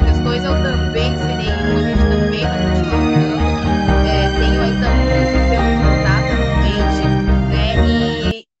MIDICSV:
0, 0, Header, 1, 12, 480
1, 0, Start_track
1, 0, Tempo, 483871
1, 11, Time_signature, 4, 2, 24, 8
1, 8246, End_track
2, 0, Start_track
2, 0, Title_t, "Violin section"
2, 0, Program_c, 0, 48
2, 13, Note_on_c, 0, 90, 98
2, 953, Note_off_c, 0, 90, 0
2, 970, Note_on_c, 0, 90, 98
2, 1441, Note_off_c, 0, 90, 0
2, 1443, Note_on_c, 0, 92, 103
2, 1807, Note_off_c, 0, 92, 0
2, 1807, Note_on_c, 0, 94, 96
2, 1917, Note_on_c, 0, 92, 108
2, 1929, Note_off_c, 0, 94, 0
2, 2395, Note_on_c, 0, 90, 108
2, 2404, Note_off_c, 0, 92, 0
2, 2759, Note_on_c, 0, 89, 106
2, 2763, Note_off_c, 0, 90, 0
2, 2882, Note_off_c, 0, 89, 0
2, 2885, Note_on_c, 0, 87, 104
2, 3360, Note_off_c, 0, 87, 0
2, 3372, Note_on_c, 0, 87, 103
2, 3607, Note_off_c, 0, 87, 0
2, 3608, Note_on_c, 0, 91, 118
2, 4810, Note_off_c, 0, 91, 0
2, 4813, Note_on_c, 0, 96, 123
2, 5532, Note_off_c, 0, 96, 0
2, 5540, Note_on_c, 0, 94, 121
2, 5768, Note_on_c, 0, 96, 127
2, 5776, Note_off_c, 0, 94, 0
2, 6240, Note_off_c, 0, 96, 0
2, 6251, Note_on_c, 0, 94, 118
2, 6611, Note_off_c, 0, 94, 0
2, 6628, Note_on_c, 0, 92, 102
2, 6720, Note_on_c, 0, 91, 107
2, 6740, Note_off_c, 0, 92, 0
2, 7206, Note_off_c, 0, 91, 0
2, 7685, Note_on_c, 0, 94, 117
2, 8134, Note_off_c, 0, 94, 0
2, 8167, Note_on_c, 0, 90, 100
2, 8246, Note_off_c, 0, 90, 0
2, 8246, End_track
3, 0, Start_track
3, 0, Title_t, "Grand piano"
3, 0, Program_c, 1, 0
3, 0, Control_c, 1, 64, 127
3, 28, Control_c, 1, 64, 0
3, 172, Control_c, 1, 64, 127
3, 488, Note_on_c, 1, 75, 54
3, 490, Note_on_c, 1, 63, 48
3, 1890, Note_off_c, 1, 75, 0
3, 1891, Note_off_c, 1, 63, 0
3, 2422, Note_on_c, 1, 78, 75
3, 3817, Note_off_c, 1, 78, 0
3, 3854, Note_on_c, 1, 79, 73
3, 3869, Control_c, 1, 64, 0
3, 4063, Control_c, 1, 64, 127
3, 5253, Note_off_c, 1, 79, 0
3, 5534, Note_on_c, 1, 67, 60
3, 5545, Note_on_c, 1, 79, 84
3, 6486, Note_on_c, 1, 82, 55
3, 6933, Note_off_c, 1, 67, 0
3, 6939, Note_off_c, 1, 79, 0
3, 7708, Control_c, 1, 64, 0
3, 7852, Control_c, 1, 64, 127
3, 7889, Note_off_c, 1, 82, 0
3, 8246, End_track
4, 0, Start_track
4, 0, Title_t, "Violin section"
4, 0, Program_c, 2, 48
4, 22, Note_on_c, 2, 78, 82
4, 487, Note_off_c, 2, 78, 0
4, 499, Note_on_c, 2, 75, 69
4, 975, Note_off_c, 2, 75, 0
4, 986, Note_on_c, 2, 78, 78
4, 1455, Note_on_c, 2, 77, 89
4, 1459, Note_off_c, 2, 78, 0
4, 1924, Note_off_c, 2, 77, 0
4, 1927, Note_on_c, 2, 75, 89
4, 2870, Note_off_c, 2, 75, 0
4, 2887, Note_on_c, 2, 78, 93
4, 3367, Note_on_c, 2, 80, 86
4, 3369, Note_off_c, 2, 78, 0
4, 3849, Note_off_c, 2, 80, 0
4, 3852, Note_on_c, 2, 79, 106
4, 4322, Note_off_c, 2, 79, 0
4, 4334, Note_on_c, 2, 75, 88
4, 4813, Note_off_c, 2, 75, 0
4, 4813, Note_on_c, 2, 77, 107
4, 5772, Note_off_c, 2, 77, 0
4, 5775, Note_on_c, 2, 75, 104
4, 6714, Note_off_c, 2, 75, 0
4, 6741, Note_on_c, 2, 79, 90
4, 7216, Note_off_c, 2, 79, 0
4, 7230, Note_on_c, 2, 77, 96
4, 8161, Note_off_c, 2, 77, 0
4, 8184, Note_on_c, 2, 75, 76
4, 8246, Note_off_c, 2, 75, 0
4, 8246, End_track
5, 0, Start_track
5, 0, Title_t, "French horn section"
5, 0, Program_c, 3, 60
5, 35, Note_on_c, 3, 66, 87
5, 962, Note_off_c, 3, 66, 0
5, 974, Note_on_c, 3, 66, 88
5, 1443, Note_off_c, 3, 66, 0
5, 1443, Note_on_c, 3, 68, 96
5, 1807, Note_off_c, 3, 68, 0
5, 1812, Note_on_c, 3, 70, 91
5, 1932, Note_off_c, 3, 70, 0
5, 1932, Note_on_c, 3, 68, 99
5, 2402, Note_off_c, 3, 68, 0
5, 2404, Note_on_c, 3, 66, 92
5, 2768, Note_off_c, 3, 66, 0
5, 2778, Note_on_c, 3, 65, 89
5, 2885, Note_on_c, 3, 63, 99
5, 2895, Note_off_c, 3, 65, 0
5, 3358, Note_off_c, 3, 63, 0
5, 3375, Note_on_c, 3, 63, 88
5, 3608, Note_off_c, 3, 63, 0
5, 3617, Note_on_c, 3, 67, 100
5, 4640, Note_off_c, 3, 67, 0
5, 4808, Note_on_c, 3, 72, 113
5, 5515, Note_off_c, 3, 72, 0
5, 5545, Note_on_c, 3, 70, 96
5, 5767, Note_on_c, 3, 72, 110
5, 5778, Note_off_c, 3, 70, 0
5, 6249, Note_off_c, 3, 72, 0
5, 6261, Note_on_c, 3, 70, 96
5, 6609, Note_off_c, 3, 70, 0
5, 6612, Note_on_c, 3, 68, 93
5, 6732, Note_off_c, 3, 68, 0
5, 6737, Note_on_c, 3, 67, 97
5, 7214, Note_off_c, 3, 67, 0
5, 7697, Note_on_c, 3, 70, 104
5, 8141, Note_off_c, 3, 70, 0
5, 8177, Note_on_c, 3, 66, 92
5, 8246, Note_off_c, 3, 66, 0
5, 8246, End_track
6, 0, Start_track
6, 0, Title_t, "Ambient pad"
6, 0, Program_c, 4, 92
6, 9, Note_on_c, 4, 63, 77
6, 16, Note_on_c, 4, 58, 69
6, 18, Note_on_c, 4, 51, 66
6, 18, Note_on_c, 4, 75, 76
6, 3810, Note_off_c, 4, 63, 0
6, 3815, Note_off_c, 4, 51, 0
6, 3815, Note_off_c, 4, 75, 0
6, 3844, Note_on_c, 4, 63, 75
6, 3845, Note_on_c, 4, 51, 87
6, 3846, Note_on_c, 4, 55, 85
6, 3850, Note_on_c, 4, 75, 85
6, 3854, Note_off_c, 4, 58, 0
6, 7648, Note_off_c, 4, 63, 0
6, 7649, Note_off_c, 4, 51, 0
6, 7651, Note_off_c, 4, 75, 0
6, 7688, Note_off_c, 4, 55, 0
6, 7690, Note_on_c, 4, 54, 74
6, 7694, Note_on_c, 4, 75, 86
6, 7696, Note_on_c, 4, 51, 77
6, 7700, Note_on_c, 4, 63, 83
6, 8246, Note_off_c, 4, 51, 0
6, 8246, Note_off_c, 4, 54, 0
6, 8246, Note_off_c, 4, 63, 0
6, 8246, Note_off_c, 4, 75, 0
6, 8246, End_track
7, 0, Start_track
7, 0, Title_t, "Viola section"
7, 0, Program_c, 5, 48
7, 15, Note_on_c, 5, 63, 57
7, 16, Note_on_c, 5, 51, 62
7, 94, Note_off_c, 5, 63, 0
7, 95, Note_off_c, 5, 51, 0
7, 252, Note_on_c, 5, 51, 56
7, 255, Note_on_c, 5, 63, 51
7, 332, Note_off_c, 5, 51, 0
7, 335, Note_off_c, 5, 63, 0
7, 489, Note_on_c, 5, 51, 65
7, 492, Note_on_c, 5, 63, 67
7, 569, Note_off_c, 5, 51, 0
7, 572, Note_off_c, 5, 63, 0
7, 721, Note_on_c, 5, 51, 54
7, 725, Note_on_c, 5, 63, 54
7, 801, Note_off_c, 5, 51, 0
7, 804, Note_off_c, 5, 63, 0
7, 958, Note_on_c, 5, 51, 65
7, 960, Note_on_c, 5, 63, 72
7, 1037, Note_off_c, 5, 51, 0
7, 1040, Note_off_c, 5, 63, 0
7, 1196, Note_on_c, 5, 63, 54
7, 1200, Note_on_c, 5, 51, 62
7, 1276, Note_off_c, 5, 63, 0
7, 1279, Note_off_c, 5, 51, 0
7, 1441, Note_on_c, 5, 51, 62
7, 1446, Note_on_c, 5, 63, 66
7, 1521, Note_off_c, 5, 51, 0
7, 1525, Note_off_c, 5, 63, 0
7, 1682, Note_on_c, 5, 63, 67
7, 1685, Note_on_c, 5, 51, 66
7, 1761, Note_off_c, 5, 63, 0
7, 1765, Note_off_c, 5, 51, 0
7, 1914, Note_on_c, 5, 51, 71
7, 1914, Note_on_c, 5, 63, 65
7, 1993, Note_off_c, 5, 51, 0
7, 1993, Note_off_c, 5, 63, 0
7, 2169, Note_on_c, 5, 51, 56
7, 2172, Note_on_c, 5, 63, 64
7, 2248, Note_off_c, 5, 51, 0
7, 2251, Note_off_c, 5, 63, 0
7, 2397, Note_on_c, 5, 63, 75
7, 2398, Note_on_c, 5, 51, 73
7, 2476, Note_off_c, 5, 63, 0
7, 2477, Note_off_c, 5, 51, 0
7, 2644, Note_on_c, 5, 63, 57
7, 2649, Note_on_c, 5, 51, 58
7, 2723, Note_off_c, 5, 63, 0
7, 2728, Note_off_c, 5, 51, 0
7, 2890, Note_on_c, 5, 63, 78
7, 2893, Note_on_c, 5, 51, 83
7, 2970, Note_off_c, 5, 63, 0
7, 2973, Note_off_c, 5, 51, 0
7, 3124, Note_on_c, 5, 63, 68
7, 3126, Note_on_c, 5, 51, 62
7, 3204, Note_off_c, 5, 63, 0
7, 3206, Note_off_c, 5, 51, 0
7, 3363, Note_on_c, 5, 51, 73
7, 3366, Note_on_c, 5, 63, 70
7, 3442, Note_off_c, 5, 51, 0
7, 3445, Note_off_c, 5, 63, 0
7, 3613, Note_on_c, 5, 63, 71
7, 3619, Note_on_c, 5, 51, 75
7, 3692, Note_off_c, 5, 63, 0
7, 3698, Note_off_c, 5, 51, 0
7, 3850, Note_on_c, 5, 51, 85
7, 3850, Note_on_c, 5, 63, 83
7, 3929, Note_off_c, 5, 63, 0
7, 3930, Note_off_c, 5, 51, 0
7, 4086, Note_on_c, 5, 51, 68
7, 4090, Note_on_c, 5, 63, 60
7, 4166, Note_off_c, 5, 51, 0
7, 4169, Note_off_c, 5, 63, 0
7, 4324, Note_on_c, 5, 51, 71
7, 4324, Note_on_c, 5, 63, 78
7, 4404, Note_off_c, 5, 51, 0
7, 4404, Note_off_c, 5, 63, 0
7, 4569, Note_on_c, 5, 63, 65
7, 4572, Note_on_c, 5, 51, 61
7, 4649, Note_off_c, 5, 63, 0
7, 4652, Note_off_c, 5, 51, 0
7, 4816, Note_on_c, 5, 51, 75
7, 4816, Note_on_c, 5, 63, 76
7, 4895, Note_off_c, 5, 63, 0
7, 4896, Note_off_c, 5, 51, 0
7, 5056, Note_on_c, 5, 63, 73
7, 5059, Note_on_c, 5, 51, 67
7, 5135, Note_off_c, 5, 63, 0
7, 5138, Note_off_c, 5, 51, 0
7, 5294, Note_on_c, 5, 51, 75
7, 5294, Note_on_c, 5, 63, 72
7, 5373, Note_off_c, 5, 51, 0
7, 5373, Note_off_c, 5, 63, 0
7, 5532, Note_on_c, 5, 51, 74
7, 5539, Note_on_c, 5, 63, 75
7, 5611, Note_off_c, 5, 51, 0
7, 5618, Note_off_c, 5, 63, 0
7, 5775, Note_on_c, 5, 51, 71
7, 5780, Note_on_c, 5, 63, 83
7, 5855, Note_off_c, 5, 51, 0
7, 5859, Note_off_c, 5, 63, 0
7, 6006, Note_on_c, 5, 51, 65
7, 6011, Note_on_c, 5, 63, 67
7, 6085, Note_off_c, 5, 51, 0
7, 6090, Note_off_c, 5, 63, 0
7, 6247, Note_on_c, 5, 63, 73
7, 6250, Note_on_c, 5, 51, 78
7, 6327, Note_off_c, 5, 63, 0
7, 6330, Note_off_c, 5, 51, 0
7, 6487, Note_on_c, 5, 63, 71
7, 6488, Note_on_c, 5, 51, 61
7, 6567, Note_off_c, 5, 51, 0
7, 6567, Note_off_c, 5, 63, 0
7, 6733, Note_on_c, 5, 63, 86
7, 6738, Note_on_c, 5, 51, 81
7, 6812, Note_off_c, 5, 63, 0
7, 6818, Note_off_c, 5, 51, 0
7, 6974, Note_on_c, 5, 51, 67
7, 6977, Note_on_c, 5, 63, 70
7, 7053, Note_off_c, 5, 51, 0
7, 7057, Note_off_c, 5, 63, 0
7, 7213, Note_on_c, 5, 51, 71
7, 7216, Note_on_c, 5, 63, 72
7, 7293, Note_off_c, 5, 51, 0
7, 7295, Note_off_c, 5, 63, 0
7, 7464, Note_on_c, 5, 63, 65
7, 7467, Note_on_c, 5, 51, 71
7, 7544, Note_off_c, 5, 63, 0
7, 7546, Note_off_c, 5, 51, 0
7, 7703, Note_on_c, 5, 54, 75
7, 7706, Note_on_c, 5, 63, 75
7, 7782, Note_off_c, 5, 54, 0
7, 7785, Note_off_c, 5, 63, 0
7, 7941, Note_on_c, 5, 54, 62
7, 7944, Note_on_c, 5, 63, 56
7, 8020, Note_off_c, 5, 54, 0
7, 8023, Note_off_c, 5, 63, 0
7, 8171, Note_on_c, 5, 63, 70
7, 8173, Note_on_c, 5, 54, 69
7, 8246, Note_off_c, 5, 54, 0
7, 8246, Note_off_c, 5, 63, 0
7, 8246, End_track
8, 0, Start_track
8, 0, Title_t, "Cello section"
8, 0, Program_c, 6, 48
8, 12, Note_on_c, 6, 54, 76
8, 951, Note_off_c, 6, 54, 0
8, 963, Note_on_c, 6, 54, 75
8, 1438, Note_off_c, 6, 54, 0
8, 1449, Note_on_c, 6, 56, 84
8, 1805, Note_on_c, 6, 58, 90
8, 1810, Note_off_c, 6, 56, 0
8, 1926, Note_off_c, 6, 58, 0
8, 1926, Note_on_c, 6, 56, 80
8, 2409, Note_off_c, 6, 56, 0
8, 2410, Note_on_c, 6, 54, 90
8, 2763, Note_off_c, 6, 54, 0
8, 2770, Note_on_c, 6, 53, 81
8, 2890, Note_on_c, 6, 51, 89
8, 2891, Note_off_c, 6, 53, 0
8, 3358, Note_off_c, 6, 51, 0
8, 3370, Note_on_c, 6, 51, 81
8, 3606, Note_off_c, 6, 51, 0
8, 3610, Note_on_c, 6, 55, 106
8, 4787, Note_off_c, 6, 55, 0
8, 4812, Note_on_c, 6, 60, 108
8, 5531, Note_off_c, 6, 60, 0
8, 5533, Note_on_c, 6, 58, 105
8, 5767, Note_off_c, 6, 58, 0
8, 5773, Note_on_c, 6, 60, 97
8, 6252, Note_off_c, 6, 60, 0
8, 6259, Note_on_c, 6, 58, 108
8, 6615, Note_off_c, 6, 58, 0
8, 6622, Note_on_c, 6, 56, 82
8, 6737, Note_off_c, 6, 56, 0
8, 6741, Note_on_c, 6, 55, 87
8, 7216, Note_off_c, 6, 55, 0
8, 7695, Note_on_c, 6, 58, 88
8, 8140, Note_off_c, 6, 58, 0
8, 8177, Note_on_c, 6, 54, 98
8, 8246, Note_off_c, 6, 54, 0
8, 8246, End_track
9, 0, Start_track
9, 0, Title_t, "Trombone section"
9, 0, Program_c, 7, 61
9, 0, Note_on_c, 7, 51, 77
9, 2, Note_on_c, 7, 58, 63
9, 171, Note_off_c, 7, 51, 0
9, 173, Note_off_c, 7, 58, 0
9, 975, Note_on_c, 7, 58, 68
9, 980, Note_on_c, 7, 51, 79
9, 1141, Note_off_c, 7, 58, 0
9, 1145, Note_off_c, 7, 51, 0
9, 1938, Note_on_c, 7, 51, 82
9, 1947, Note_on_c, 7, 58, 89
9, 2103, Note_off_c, 7, 51, 0
9, 2109, Note_off_c, 7, 58, 0
9, 2887, Note_on_c, 7, 58, 85
9, 2888, Note_on_c, 7, 51, 76
9, 3056, Note_off_c, 7, 58, 0
9, 3057, Note_off_c, 7, 51, 0
9, 3857, Note_on_c, 7, 55, 88
9, 3859, Note_on_c, 7, 51, 93
9, 4022, Note_off_c, 7, 55, 0
9, 4024, Note_off_c, 7, 51, 0
9, 4816, Note_on_c, 7, 55, 87
9, 4818, Note_on_c, 7, 51, 92
9, 4982, Note_off_c, 7, 55, 0
9, 4983, Note_off_c, 7, 51, 0
9, 5772, Note_on_c, 7, 51, 99
9, 5775, Note_on_c, 7, 55, 89
9, 5939, Note_off_c, 7, 51, 0
9, 5941, Note_off_c, 7, 55, 0
9, 6746, Note_on_c, 7, 51, 84
9, 6750, Note_on_c, 7, 55, 79
9, 6908, Note_off_c, 7, 51, 0
9, 6911, Note_off_c, 7, 55, 0
9, 7687, Note_on_c, 7, 54, 82
9, 7690, Note_on_c, 7, 51, 82
9, 7856, Note_off_c, 7, 54, 0
9, 7858, Note_off_c, 7, 51, 0
9, 8246, End_track
10, 0, Start_track
10, 0, Title_t, "Analog synth bass"
10, 0, Program_c, 8, 38
10, 13, Note_on_c, 8, 39, 91
10, 157, Note_off_c, 8, 39, 0
10, 250, Note_on_c, 8, 51, 62
10, 395, Note_off_c, 8, 51, 0
10, 491, Note_on_c, 8, 39, 68
10, 635, Note_off_c, 8, 39, 0
10, 726, Note_on_c, 8, 39, 95
10, 872, Note_off_c, 8, 39, 0
10, 969, Note_on_c, 8, 39, 68
10, 1114, Note_off_c, 8, 39, 0
10, 1219, Note_on_c, 8, 51, 75
10, 1361, Note_off_c, 8, 51, 0
10, 1451, Note_on_c, 8, 39, 89
10, 1595, Note_off_c, 8, 39, 0
10, 1695, Note_on_c, 8, 39, 65
10, 1838, Note_off_c, 8, 39, 0
10, 1935, Note_on_c, 8, 39, 105
10, 2078, Note_off_c, 8, 39, 0
10, 2182, Note_on_c, 8, 51, 69
10, 2323, Note_off_c, 8, 51, 0
10, 2419, Note_on_c, 8, 39, 67
10, 2561, Note_off_c, 8, 39, 0
10, 2653, Note_on_c, 8, 39, 103
10, 2797, Note_off_c, 8, 39, 0
10, 2895, Note_on_c, 8, 39, 77
10, 3038, Note_off_c, 8, 39, 0
10, 3133, Note_on_c, 8, 51, 75
10, 3276, Note_off_c, 8, 51, 0
10, 3373, Note_on_c, 8, 39, 101
10, 3516, Note_off_c, 8, 39, 0
10, 3617, Note_on_c, 8, 39, 76
10, 3760, Note_off_c, 8, 39, 0
10, 3852, Note_on_c, 8, 36, 109
10, 3996, Note_off_c, 8, 36, 0
10, 4098, Note_on_c, 8, 48, 70
10, 4240, Note_off_c, 8, 48, 0
10, 4336, Note_on_c, 8, 36, 77
10, 4478, Note_off_c, 8, 36, 0
10, 4574, Note_on_c, 8, 36, 106
10, 4717, Note_off_c, 8, 36, 0
10, 4827, Note_on_c, 8, 36, 79
10, 4966, Note_off_c, 8, 36, 0
10, 5062, Note_on_c, 8, 48, 86
10, 5203, Note_off_c, 8, 48, 0
10, 5305, Note_on_c, 8, 36, 91
10, 5445, Note_off_c, 8, 36, 0
10, 5540, Note_on_c, 8, 36, 74
10, 5682, Note_off_c, 8, 36, 0
10, 5785, Note_on_c, 8, 36, 112
10, 5925, Note_off_c, 8, 36, 0
10, 6019, Note_on_c, 8, 48, 76
10, 6161, Note_off_c, 8, 48, 0
10, 6263, Note_on_c, 8, 36, 70
10, 6404, Note_off_c, 8, 36, 0
10, 6500, Note_on_c, 8, 36, 106
10, 6641, Note_off_c, 8, 36, 0
10, 6735, Note_on_c, 8, 36, 84
10, 6878, Note_off_c, 8, 36, 0
10, 6981, Note_on_c, 8, 48, 76
10, 7122, Note_off_c, 8, 48, 0
10, 7212, Note_on_c, 8, 36, 96
10, 7356, Note_off_c, 8, 36, 0
10, 7458, Note_on_c, 8, 36, 75
10, 7600, Note_off_c, 8, 36, 0
10, 7699, Note_on_c, 8, 39, 106
10, 7841, Note_off_c, 8, 39, 0
10, 7938, Note_on_c, 8, 51, 66
10, 8080, Note_off_c, 8, 51, 0
10, 8181, Note_on_c, 8, 39, 77
10, 8246, Note_off_c, 8, 39, 0
10, 8246, End_track
11, 0, Start_track
11, 0, Title_t, "Double bass section"
11, 0, Program_c, 10, 48
11, 12, Note_on_c, 10, 39, 83
11, 435, Note_off_c, 10, 39, 0
11, 488, Note_on_c, 10, 39, 72
11, 913, Note_off_c, 10, 39, 0
11, 967, Note_on_c, 10, 39, 77
11, 1393, Note_off_c, 10, 39, 0
11, 1449, Note_on_c, 10, 39, 90
11, 1874, Note_off_c, 10, 39, 0
11, 1933, Note_on_c, 10, 39, 87
11, 2356, Note_off_c, 10, 39, 0
11, 2407, Note_on_c, 10, 39, 83
11, 2832, Note_off_c, 10, 39, 0
11, 2888, Note_on_c, 10, 39, 87
11, 3313, Note_off_c, 10, 39, 0
11, 3370, Note_on_c, 10, 39, 92
11, 3794, Note_off_c, 10, 39, 0
11, 3853, Note_on_c, 10, 36, 95
11, 4275, Note_off_c, 10, 36, 0
11, 4328, Note_on_c, 10, 36, 95
11, 4753, Note_off_c, 10, 36, 0
11, 4810, Note_on_c, 10, 36, 95
11, 5234, Note_off_c, 10, 36, 0
11, 5295, Note_on_c, 10, 36, 96
11, 5716, Note_off_c, 10, 36, 0
11, 5769, Note_on_c, 10, 36, 87
11, 6194, Note_off_c, 10, 36, 0
11, 6254, Note_on_c, 10, 36, 101
11, 6676, Note_off_c, 10, 36, 0
11, 6731, Note_on_c, 10, 36, 86
11, 7154, Note_off_c, 10, 36, 0
11, 7211, Note_on_c, 10, 36, 102
11, 7635, Note_off_c, 10, 36, 0
11, 7691, Note_on_c, 10, 39, 86
11, 8114, Note_off_c, 10, 39, 0
11, 8174, Note_on_c, 10, 39, 84
11, 8246, Note_off_c, 10, 39, 0
11, 8246, End_track
12, 0, Start_track
12, 0, Title_t, "Taiko and cinematic ensemble drums"
12, 16, Note_on_c, 9, 41, 90
12, 115, Note_off_c, 9, 41, 0
12, 1461, Note_on_c, 9, 41, 80
12, 1560, Note_off_c, 9, 41, 0
12, 1935, Note_on_c, 9, 41, 91
12, 2035, Note_off_c, 9, 41, 0
12, 3132, Note_on_c, 9, 47, 80
12, 3232, Note_off_c, 9, 47, 0
12, 3371, Note_on_c, 9, 48, 91
12, 3470, Note_off_c, 9, 48, 0
12, 3609, Note_on_c, 9, 43, 80
12, 3708, Note_off_c, 9, 43, 0
12, 3844, Note_on_c, 9, 41, 98
12, 3943, Note_off_c, 9, 41, 0
12, 5294, Note_on_c, 9, 41, 83
12, 5393, Note_off_c, 9, 41, 0
12, 5775, Note_on_c, 9, 41, 103
12, 5874, Note_off_c, 9, 41, 0
12, 7216, Note_on_c, 9, 41, 82
12, 7316, Note_off_c, 9, 41, 0
12, 7694, Note_on_c, 9, 41, 100
12, 7794, Note_off_c, 9, 41, 0
12, 8246, End_track
0, 0, End_of_file